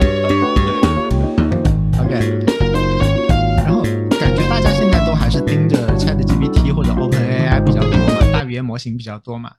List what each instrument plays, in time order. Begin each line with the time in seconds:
Already playing: lead electric guitar C#5
0.00 slap bass G2, clean electric guitar F#4, kick, ride
0.29 slap bass G2, ride
0.42 tine electric piano A3 D4 F#4 G4 B4, clean electric guitar F#4
0.56 slap bass G2, kick, ride
0.82 slap bass D#2, clean electric guitar G4, snare, ride
0.96 tine electric piano A#3 D#4 F4 G4 C#5, muted slap bass stroke
1.10 slap bass C#2, tine electric piano G5, ride
1.24 clean electric guitar D#4
1.37 slap bass D#2, tine electric piano D#5, high tom
1.50 tine electric piano A#3 D#4 F4 G4 C5, floor tom
1.64 slap bass G#1, clean electric guitar D#4, kick, closed hi-hat
1.93 slap bass G#1, closed hi-hat
2.05 tine electric piano A#3 D#4 F4 F#4 C#5, clean electric guitar F4
2.20 slap bass G#2, closed hi-hat
2.48 lead electric guitar A#4, snare, closed hi-hat
2.60 slap bass F#1, tine electric piano A#3 D#4 F4 F#4 A#4
2.74 clean electric guitar D#4, lead electric guitar C5, closed hi-hat
3.00 slap bass G#1, clean electric guitar C#4, lead electric guitar C#5, closed hi-hat
3.15 tine electric piano A#3 D#4 F4 F#4 C#5
3.28 slap bass G#1, clean electric guitar D#4, lead electric guitar F5, kick, closed hi-hat
3.57 slap bass G#1, closed hi-hat
3.69 tine electric piano A#3 D#4 F4 F#4 C#5, clean electric guitar F4
3.84 slap bass G#2, closed hi-hat
4.11 lead electric guitar A#4, snare, closed hi-hat
4.23 slap bass F#1, tine electric piano A#3 D#4 F4 F#4 C5
4.38 clean electric guitar D#4, lead electric guitar C5, closed hi-hat
4.65 slap bass F#1, clean electric guitar C#4, lead electric guitar C#5, closed hi-hat
4.78 tine electric piano A#3 D#4 F4 F#4 C#5
4.92 slap bass A1, clean electric guitar D4, lead electric guitar E5, kick, closed hi-hat
5.20 slap bass A1, closed hi-hat
5.33 tine electric piano G3 D4 E4 F#4 B4, clean electric guitar E4
5.47 slap bass A2, closed hi-hat
5.74 snare, closed hi-hat
5.88 slap bass G1, tine electric piano G3 D4 E4 F#4 C#5
6.02 clean electric guitar D4, closed hi-hat
6.29 slap bass A1, clean electric guitar C#4, closed hi-hat
6.42 tine electric piano G3 D4 E4 F#4 A4
6.56 slap bass A#1, clean electric guitar D#4, kick, closed hi-hat
6.84 slap bass A#1, closed hi-hat
6.97 tine electric piano G#3 D#4 F4 G4 C5, clean electric guitar F4
7.12 slap bass A#2, closed hi-hat
7.39 high tom
7.51 slap bass G#1, tine electric piano G#3 D#4 F4 G4 C5
7.66 clean electric guitar D#4, mid tom
7.80 lead electric guitar G#4, mid tom
7.92 slap bass A#1, clean electric guitar D4, lead electric guitar C5, floor tom
8.07 tine electric piano G#3 D#4 F4 G4 C5, lead electric guitar D#5, snare
8.20 slap bass G#1, clean electric guitar D#4, lead electric guitar C#5, kick, closed hi-hat
8.36 lead electric guitar A#4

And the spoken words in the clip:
啊，对对对对，OK。然后感觉大家现在都还是盯着 Chat GPT 或者 Open AI 比较多嘛，大语言模型比较多嘛。